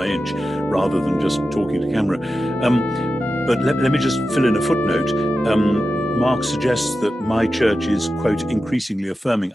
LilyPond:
<<
  \new Staff \with { instrumentName = "Cornet" } { \time 3/4 \key a \minor \tempo 4 = 83 b'8 a'8 f'4. r8 | a'4. f''8 e''4 | d''4. c''8 d''4 | b'4 a'8 g'8 gis'8 r8 | }
  \new Staff \with { instrumentName = "French horn section" } { \time 3/4 \key a \minor d'2 f'4 | e'4 d'8 c'8 e'8 e'8 | f'4 f'2 | d'8 b8 c'4 e'4 | }
  \new Staff \with { instrumentName = "Euphonium" } { \time 3/4 \key a \minor b4 a4 a8 b8~ | b2 c'4 | a4 a4 b8 c'8 | d'8 r8 c'4 b4 | }
  \new Staff \with { instrumentName = "Euphonium" } { \clef bass \time 3/4 \key a \minor g4 f8 e8 d4 | e8 f8 e4 g4 | f4 f8 a8 g8 r8 | f4 e4 e8 d8 | }
  \new Staff \with { instrumentName = "Tuba" } { \clef bass \time 3/4 \key a \minor d,2. | c,2. | d,2.~ | d,8 r8 e,2 | }
>>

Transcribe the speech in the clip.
by inch, rather than just talking to camera. Um, but let, let, me just fill in a footnote. Um, Mark suggests that my church is, quote, increasingly affirming.